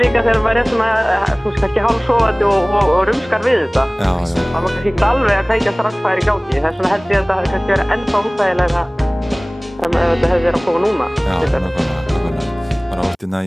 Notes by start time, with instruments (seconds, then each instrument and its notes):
0.00 upright bass F#1, upright piano G#3 A#3 C#4, kick, closed hi-hat
0.05 upright piano F4 G#4, alto saxophone C#5
0.34 kick, closed hi-hat
0.56 alto saxophone C5
0.65 upright bass C#2, snare, closed hi-hat
0.95 alto saxophone A#4, open hi-hat
1.24 alto saxophone G4, closed hi-hat
1.28 upright bass C2, alto saxophone G#4, kick
1.57 kick, closed hi-hat
1.88 upright bass B1, alto saxophone C5, snare, closed hi-hat
2.17 upright bass A#1, upright piano G#3 C4 D4, kick, closed hi-hat
2.21 upright piano F4 G5
2.51 alto saxophone D5, closed hi-hat
2.81 kick, closed hi-hat
3.03 alto saxophone C5
3.13 upright bass F2, snare, closed hi-hat
3.42 alto saxophone A#4, closed hi-hat
3.73 upright bass D2, alto saxophone G#4, kick, closed hi-hat
4.04 upright bass C2, kick, closed hi-hat
4.35 upright bass E1, upright piano G#3 B3 D4 E4 F#4, alto saxophone B4, snare, closed hi-hat
4.67 alto saxophone B4, closed hi-hat
4.95 upright bass A#1, upright piano F3 A#3 C#4, kick, closed hi-hat
4.99 upright piano D#4 F4, alto saxophone C5
5.29 kick, closed hi-hat
5.50 alto saxophone A#4
5.60 upright bass A#2, snare, closed hi-hat
5.90 alto saxophone G#4, closed hi-hat
6.21 upright bass G2, kick, closed hi-hat
6.43 alto saxophone G4
6.52 alto saxophone F4, kick, closed hi-hat
6.83 upright bass F2, alto saxophone D#4, snare, closed hi-hat
7.05 alto saxophone F4
7.13 alto saxophone G4, kick, closed hi-hat
7.42 upright bass G#1, upright piano G#3 A#3 C4, kick, closed hi-hat
7.46 upright piano D#4 G5, alto saxophone G#4
7.76 kick, closed hi-hat
8.07 upright bass D#2, snare, closed hi-hat
8.38 closed hi-hat
8.59 kick
8.68 upright bass C2, kick, closed hi-hat
8.98 upright bass A#1, upright piano G#3 A#3 C4 D#4 G5, kick, closed hi-hat
9.21 snare
9.30 upright bass G1, snare, closed hi-hat
9.62 closed hi-hat
9.90 upright bass F#1, upright piano A3 C4 C#4, kick, crash
9.94 upright piano A#3 G#4 F5, alto saxophone F#4
10.23 kick, closed hi-hat
10.55 upright bass C#2, alto saxophone G#4, snare, closed hi-hat
10.85 closed hi-hat
11.16 upright bass C2, alto saxophone A#4, kick, closed hi-hat
11.38 snare
11.44 alto saxophone B4, kick, closed hi-hat
11.49 alto saxophone C5
11.78 upright bass B1, snare, closed hi-hat
12.06 upright bass A#1, upright piano G#3 C4 D4, kick, closed hi-hat
12.10 upright piano F4 G4, alto saxophone G#4
12.31 alto saxophone F4
12.40 closed hi-hat
12.71 kick, closed hi-hat
13.03 upright bass F2, snare, closed hi-hat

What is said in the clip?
líka þegar maður er svona, eh, þú veist, kannski hálfsofandi og, og, og rumskar við þetta. Já. Það var kannski ekki alveg að hvað er í gangi. Þess vegna held ég að þetta hefði kannski verið ennþá óþægilega ef þetta hefði verið að koma núna. Já, nákvæmlega, nákvæmlega. Var ávertina